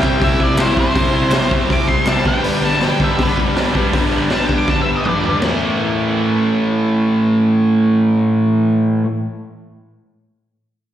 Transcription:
Already playing: C3 G5
0.00 C4 E4, kick, clap
0.04 G3
0.18 C3 G3 C4 E4, kick, open hi-hat
0.24 E5
0.40 D5, kick
0.55 C3 G3 C4, snare, clap, open hi-hat
0.60 E4 C5
0.75 G3 C4 E4 C5, kick
0.93 C3 G3 C4 E4, kick, open hi-hat
1.12 G3 C4 E4
1.30 C3 G3 C4 E4, snare, clap, open hi-hat
1.48 C4 E4, kick
1.53 G3
1.67 C3 G3 C4, kick, open hi-hat
1.71 E4 D6
1.88 C6, kick
2.05 C3 G3 C4 E4 A5, snare, clap, open hi-hat
2.23 G2 D3 G3 B3 D4, kick
2.27 G5
2.41 G2 D3 G3 B3 D4, open hi-hat
2.60 B3 D4
2.64 G3 A5
2.73 snare
2.79 D3 G3 B3, snare, open hi-hat
2.83 D4 G5
2.98 G3 B3 D4, kick
3.04 E5
3.16 G2 D3 G3 B3 D4, kick, open hi-hat
3.23 B4
3.37 kick
3.54 D3 G3 B3, snare, open hi-hat
3.59 D4
3.73 B3 D4, kick
3.78 G3
3.92 G2 D3 G3 B3 D4, kick, open hi-hat
4.13 G3 B3 D4
4.30 D3 G3 B3 D4, snare, open hi-hat
4.34 A5
4.46 D4 G5, kick
4.51 G3 B3
4.58 D6
4.68 G2 D3 G3 B3 A5, kick, snare
4.72 D4
4.82 E5
4.96 D#5
5.05 D3 G3 B3 D4 D5, mid tom
5.20 D4 D5, floor tom
5.25 G3 B3
5.41 A2 E3, snare, floor tom, crash
5.45 A3

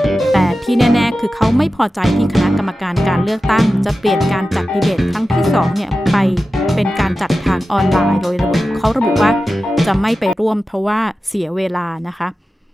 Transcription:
Already playing: D5
0.04 G2 A#3 D4 F4, kick
0.19 G2 D3 C5, snare, open hi-hat
0.35 F#1 A#3 D4 F4
0.50 A#4
0.67 G4
0.80 G1 A#3 D4 F4, kick, snare, crash
1.12 A#4
1.42 G1 G2 D3, kick, snare
2.04 G1 A#3 D4 F4, kick, snare
2.35 G1 A#3 D4 F4, kick, snare, crash
2.96 F1 G#3 D#4 G4, kick, closed hi-hat
3.28 muted clean electric guitar stroke, closed hi-hat
3.44 G#3 D#4 G4, muted slap bass stroke, kick
3.58 C2, muted clean electric guitar stroke, snare, closed hi-hat
3.75 muted clean electric guitar stroke
3.89 kick, snare, closed hi-hat
4.06 G#3 D#4 G4, snare
4.20 F1 G#3 D#4 G4, closed hi-hat
4.51 F2, muted clean electric guitar stroke, snare, closed hi-hat
4.68 G#3 D#4 G4
4.82 muted slap bass stroke, muted clean electric guitar stroke, snare, closed hi-hat
4.98 F2, muted clean electric guitar stroke, kick, closed hi-hat
5.13 snare, closed hi-hat
5.30 E1 G#3 D#4 G4
5.44 F1 G#3 D#4 G4, closed hi-hat
5.62 snare
5.76 muted clean electric guitar stroke, closed hi-hat
5.91 G#3 D#4 G4, muted slap bass stroke, kick
6.06 C2, muted clean electric guitar stroke, snare, closed hi-hat
6.23 muted clean electric guitar stroke
6.37 kick, closed hi-hat
6.54 G#3 D#4 G4, kick, snare
6.68 F1, muted clean electric guitar stroke, closed hi-hat
6.85 G#3 D#4 G4
6.99 F2, muted clean electric guitar stroke, kick, closed hi-hat
7.16 muted clean electric guitar stroke, snare
7.30 muted slap bass stroke, muted clean electric guitar stroke, snare, closed hi-hat
7.46 F2, muted clean electric guitar stroke, kick, closed hi-hat
7.61 closed hi-hat
7.78 F#1 G#3 D#4 G4, snare
7.92 G1 D4 F4 A#4, kick, closed hi-hat
8.23 muted clean electric guitar stroke, closed hi-hat
8.39 D4 F4 A#4, muted slap bass stroke, kick
8.54 D2, muted clean electric guitar stroke, snare, closed hi-hat
8.71 muted clean electric guitar stroke
8.85 kick, snare, closed hi-hat
9.01 D4 F4 A#4
9.15 G1 D4 F4 A#4, closed hi-hat
9.47 G2, muted clean electric guitar stroke, snare, closed hi-hat
9.63 D4 F4 A#4
9.77 muted clean electric guitar stroke, snare, closed hi-hat
9.94 muted clean electric guitar stroke, kick
10.08 snare, closed hi-hat
10.26 D4 F4 A#4

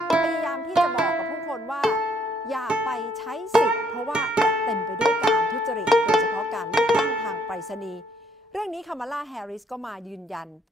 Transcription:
Already playing: F4 A4
0.10 E4
0.76 F4
0.98 E4
1.84 A4
2.68 F4 A4
3.54 A4 A#4
3.68 A#4
4.15 A#4
4.37 A4
4.41 A4
5.01 A#4
5.06 A#4
5.23 A4
5.87 A#4
5.92 A#4
6.08 A4
6.14 A4
6.73 A#4
6.89 A#4
6.95 A4
6.99 A4

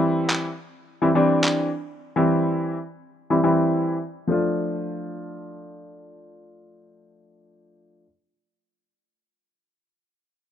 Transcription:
Already playing: E3 G3 C4 E4
0.30 clap
1.02 E3 G3 C4 E4
1.15 E3 G3 C4 D4
1.44 clap
2.16 E3 G3 C4 E4
3.30 E3 G3 C4 E4
3.43 E3 G3 C4 E4
4.27 F3 A3 D4
4.32 F4

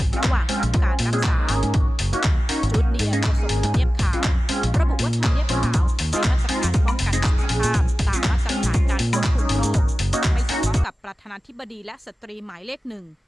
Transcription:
0.00 G#1
0.13 G#3 C4 C#4 F4, muted fingered electric bass stroke, closed hi-hat
0.23 F2, kick, clap, closed hi-hat
0.49 G#3 C4 C#4 F4, muted fingered electric bass stroke, open hi-hat
0.63 A#1, closed hi-hat
0.74 G#3 C4 C#4 F4, kick, closed hi-hat
0.88 muted fingered electric bass stroke
0.99 A#2, open hi-hat
1.12 G#3 C4 C#4 G#4, closed hi-hat
1.23 kick, clap, closed hi-hat
1.38 A#3 C#4 D#4 G#4
1.49 G#1, open hi-hat
1.63 G#2, closed hi-hat
1.74 G#1 A#3 C#4 D#4 F#4, kick, closed hi-hat
1.99 F#1, open hi-hat
2.13 A#3 C#4 D#4 F#4, muted fingered electric bass stroke, closed hi-hat
2.23 D#2, kick, clap, closed hi-hat
2.49 A#3 C#4 D#4 F#4, muted fingered electric bass stroke, open hi-hat
2.63 G#1, closed hi-hat
2.74 A#3 C#4 D#4 F#4, kick, closed hi-hat
2.99 G#2, open hi-hat
3.13 A#3 C#4 D#4 G#4, closed hi-hat
3.23 kick, clap, closed hi-hat
3.38 A#3 C#4 D#4 G#4
3.49 G#1, open hi-hat
3.63 G#2, closed hi-hat
3.74 A#1 G#3 C4 C#4 F4, kick, closed hi-hat
3.88 muted fingered electric bass stroke
3.99 G#1, kick, open hi-hat
4.13 G#3 C4 C#4 F4, muted fingered electric bass stroke, closed hi-hat
4.24 F2, kick, clap, closed hi-hat
4.49 G#3 C4 C#4 F4, muted fingered electric bass stroke, open hi-hat
4.63 A#1, closed hi-hat
4.74 G#3 C4 C#4 F4, kick, closed hi-hat
4.88 muted fingered electric bass stroke
4.99 A#2, open hi-hat
5.13 closed hi-hat
5.24 G#3 C4 C#4 G#4, kick, clap, closed hi-hat
5.49 A#1 G#3 C4 C#4 F4, open hi-hat
5.63 A#2, closed hi-hat
5.74 F2 G#3 C4 D#4 F4, kick, closed hi-hat, cabasa
5.88 cabasa
5.99 D#2, open hi-hat
6.13 G#3 C4 D#4 F4, muted fingered electric bass stroke, closed hi-hat, cabasa
6.23 C2, kick, clap, closed hi-hat, cabasa
6.38 cabasa
6.49 G#3 C4 D#4 F4, muted fingered electric bass stroke, open hi-hat
6.63 F2, closed hi-hat, cabasa
6.74 G#3 C4 D#4 F4, kick, closed hi-hat, cabasa
6.88 cabasa, high woodblock
6.99 F1, open hi-hat
7.12 G#3 C4 D#4 G#4, closed hi-hat, cabasa
7.23 kick, clap, closed hi-hat, cabasa
7.38 G#3 C4 C#4 G#4, cabasa
7.49 A#1, open hi-hat
7.63 A#2, closed hi-hat, cabasa
7.74 A#1 G#3 C4 C#4 F4, kick, closed hi-hat, cabasa
7.88 muted fingered electric bass stroke, cabasa
7.99 G#1, kick, open hi-hat
8.13 G#3 C4 C#4 F4, muted fingered electric bass stroke, closed hi-hat, cabasa
8.24 F2, kick, clap, closed hi-hat, cabasa
8.38 cabasa
8.49 G#3 C4 C#4 F4, muted fingered electric bass stroke, open hi-hat
8.63 A#1, closed hi-hat, cabasa
8.74 G#3 C4 C#4 F4, kick, closed hi-hat, cabasa
8.88 muted fingered electric bass stroke, cabasa
8.99 A#2, open hi-hat
9.13 G#3 C4 C#4 G#4, closed hi-hat, cabasa, high woodblock
9.24 kick, clap, closed hi-hat, cabasa
9.38 A#3 C#4 D#4 G#4, cabasa
9.49 G#1, open hi-hat
9.63 G#2, closed hi-hat, cabasa
9.74 G#1 A#3 C#4 D#4 F#4, kick, closed hi-hat, cabasa
9.88 cabasa
9.99 F#1, open hi-hat
10.13 A#3 C#4 D#4 F#4, closed hi-hat, cabasa
10.23 D#2, kick, clap, closed hi-hat, cabasa
10.38 cabasa
10.49 A#3 C#4 D#4 F#4, muted fingered electric bass stroke, open hi-hat
10.63 G#1, closed hi-hat, cabasa
10.74 A#3 C#4 D#4 F#4, kick, closed hi-hat, cabasa

